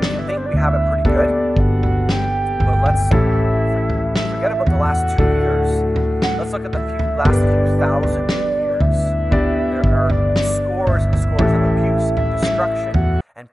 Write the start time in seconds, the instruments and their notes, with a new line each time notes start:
Already playing: fingered electric bass G1, grand piano G2 D3 B3 D4 G4 B4, soft synth lead D5
0.02 snare
0.18 soft synth lead E5
0.28 soft synth lead D5
0.37 soft synth lead C5
0.46 soft synth lead D5
0.54 fingered electric bass D2, soft synth lead E5
1.05 grand piano B3 D4 G4 A4, soft synth lead D5, kick, floor tom
1.56 fingered electric bass G1, soft synth lead F#5, kick
1.83 floor tom
2.09 soft synth lead G5, snare
2.60 fingered electric bass G1, floor tom
2.86 floor tom
3.11 fingered electric bass A1, grand piano A2 E3 C#4 E4 G4 A4, kick, floor tom
3.15 soft synth lead E5
3.90 floor tom
4.16 soft synth lead E5, snare
4.67 fingered electric bass E2, soft synth lead F#5, floor tom
5.18 fingered electric bass D2, grand piano A2 A3 D4 F#4 A4, kick, floor tom
5.96 floor tom
6.22 soft synth lead F#5, snare
6.73 soft synth lead E5, floor tom
6.99 floor tom
7.25 fingered electric bass G1, grand piano G2 D3 B3 D4 G4 A#4, soft synth lead D5, kick, floor tom
7.32 grand piano B4
7.78 soft synth lead D5
8.03 floor tom
8.29 snare
8.81 fingered electric bass D2, soft synth lead E5, floor tom
9.31 grand piano B3 D4 G4 D5, kick, floor tom
9.84 fingered electric bass G1, kick
10.10 soft synth lead D5, floor tom
10.36 snare
10.87 fingered electric bass G1, soft synth lead E5, floor tom
11.13 floor tom
11.39 fingered electric bass A1, grand piano A2 E3 C#4 E4 G4 A4, kick, floor tom
12.17 soft synth lead E5, floor tom
12.43 snare
12.94 fingered electric bass E2, soft synth lead F#5, floor tom